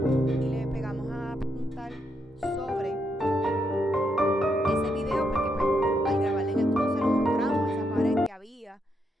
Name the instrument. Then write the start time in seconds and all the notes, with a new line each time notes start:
upright piano
0.02 C2 D#3 C4 G4 C5
2.43 F4 F5
2.68 G4 G5
3.20 G2 A4 A5
3.44 A#4 A#5
3.70 G3 D4 G4
3.94 C5 C6
4.18 G3 D4 G4 D5 D6
4.41 D#5 D#6
4.65 D2 D5 D6
5.11 G3 D4 G4 C5 C6
5.35 D5 D6
5.60 G3 D4 G4 C5 C6
5.82 A#4 A#5
6.05 G2 G4 G5
6.54 A3 C4 D#4
6.76 D5 D6
7.01 A3 C4 D#4 C5 C6
7.26 A#4 A#5
7.49 G2 A4 A5
7.96 A3 C4 D#4
8.17 F4 F5